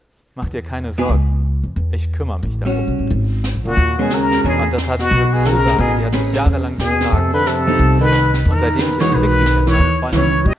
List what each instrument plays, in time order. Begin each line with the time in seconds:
0.42 upright bass E2
0.98 hollow-body jazz guitar B3 E4 G#4
1.09 upright bass C#2
1.63 upright bass F2
1.76 upright bass E2
2.43 upright bass A1
2.65 hollow-body jazz guitar G3 C#4 F#4
2.87 upright bass B1
2.99 upright bass A1
3.10 upright bass G#1, brush sweep, kick
3.44 snare, hi-hat pedal
3.55 upright bass A#1
3.65 upright bass F#1, tenor saxophone A#2, muted trumpet F#4
3.77 upright bass D#2, brush sweep, kick
3.98 tenor saxophone B2, hollow-body jazz guitar G#3 C#4 F#4, muted trumpet G#4
4.10 tenor saxophone C#3, muted trumpet A#4, snare, hi-hat pedal
4.32 snare
4.44 upright bass E2, tenor saxophone B2, hollow-body jazz guitar E3 D4 G#4 C#5, muted trumpet G#4, brush sweep, kick
4.78 snare, hi-hat pedal
4.99 tenor saxophone B2, muted trumpet F#4, snare
5.11 upright bass B1, brush sweep, kick
5.33 tenor saxophone B2, muted trumpet G#4
5.45 tenor saxophone C#3, muted trumpet A#4, snare, hi-hat pedal
5.67 snare
5.78 upright bass A1, tenor saxophone B2, muted trumpet G#4, brush sweep, kick
6.12 hollow-body jazz guitar A3 C#4 G#4 B4, snare, hi-hat pedal
6.33 snare
6.46 upright bass E2, brush sweep, kick
6.78 upright bass D#2, tenor saxophone B2, muted trumpet G#4, snare, hi-hat pedal
7.01 snare
7.12 upright bass F2, tenor saxophone C3, muted trumpet A4, brush sweep, kick
7.33 tenor saxophone D3, muted trumpet B4
7.46 tenor saxophone C3, muted trumpet A4, snare, hi-hat pedal
7.67 hollow-body jazz guitar F3 B3 D#4 A4
7.79 upright bass C2, brush sweep, kick
8.00 tenor saxophone D#3, muted trumpet B4
8.12 snare, hi-hat pedal
8.34 snare
8.45 upright bass E2, tenor saxophone D#3, muted trumpet A#4, brush sweep, kick
8.79 tenor saxophone D#3, muted trumpet B4, snare, hi-hat pedal
8.99 tenor saxophone E3, hollow-body jazz guitar E3 G#3 D#4 F#4, muted trumpet C#5, snare
9.11 upright bass B1, tenor saxophone D#3, muted trumpet B4, brush sweep, kick
9.46 snare, hi-hat pedal
9.66 tenor saxophone E3, muted trumpet C#5, snare
9.79 upright bass D#2, brush sweep, kick
10.12 upright bass C#2, hollow-body jazz guitar D#3 G3 C#4 E4, tenor saxophone E3, muted trumpet C#5, snare, hi-hat pedal
10.45 upright bass A#2, tenor saxophone G3, muted trumpet D#5, brush sweep, kick